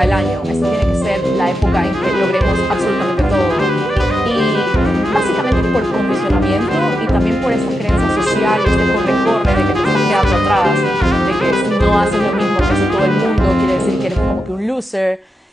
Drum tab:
SD |-oo-o-oo|--oooooo|-oooo-o-|-oooo-o-|
BD |o-------|o-------|o-------|o-------|

SD |-oooo-o-|-ooooooo|-oooo-o-|-oooo-o-|
BD |o-------|o-------|o-------|o-------|

SD |-oooo-o-|-ooooooo|-oooo-o-|-oooo-o-|
BD |o-------|o-------|o-------|o-------|

SD |-oooo-o-|-ooooooo|-oooo-o-|-oooo-o-|
BD |o-------|o-------|o-------|o-------|

SD |-oooo-o-|-ooooooo|--------|
BD |o-------|o-------|o-------|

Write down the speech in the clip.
del año, esta tiene que ser la época en que logremos absolutamente todo. Y básicamente es por condicionamiento y también por esta creencia social y este corre-corre de que te estás quedando atrás, de que si no haces lo mismo que hace todo el mundo, quiere decir que eres como que un loser.